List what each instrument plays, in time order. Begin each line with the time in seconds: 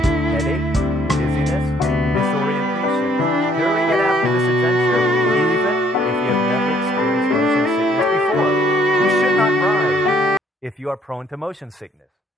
Already playing: cello E4
0.03 fretless electric bass D2, upright piano D3, cello A3, kick, closed hi-hat
0.40 closed hi-hat
0.75 cello G3, upright piano C4 D4 G4, kick, closed hi-hat
1.09 fretless electric bass D2, upright piano D3, cello C4, cross-stick, closed hi-hat
1.46 closed hi-hat
1.79 fretless electric bass D2, upright piano C3 D4 F#4, cello B3, closed hi-hat
2.14 upright piano G3, harmonium G4 B4 D5 B5
2.83 upright piano D4 G4 B4
2.88 cello C4
3.19 upright piano E3, cello D4, harmonium G4 E5
3.56 cello E4
3.87 upright piano E4 G4 B4
3.92 cello G4
4.23 upright piano B2, harmonium F#4 D5 A5, cello F#4
4.92 upright piano A3 B3 D4
5.26 upright piano A3, harmonium A3 A4
5.94 cello B3, upright piano D4 F#4 A4
6.29 upright piano G3, harmonium G4 B4
6.96 cello C4, upright piano G4 A4 B4
7.31 upright piano A3, cello D4, harmonium C#5 E5
7.67 cello E4
7.98 upright piano G4 A4 C#5, cello G4
8.33 upright piano D3, harmonium G3 D4 B4 D5 B5, cello F#4
9.00 upright piano G3 B3 D4
9.36 upright piano D3, harmonium A4 D5 F#5 A5
10.05 upright piano A3 D4 F#5, cello G4